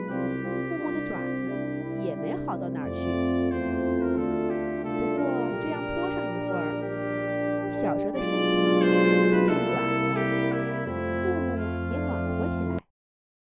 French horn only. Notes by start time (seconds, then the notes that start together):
0.09 C4
0.44 C4
0.79 D4
1.13 C4
1.48 D4
1.83 E4
2.17 D4
2.51 C4
2.85 C4
3.52 C4
4.18 D4
4.85 D4
5.51 D4
6.84 D4
8.16 D4
9.48 A#3
10.15 A#3
10.85 A3
11.57 A3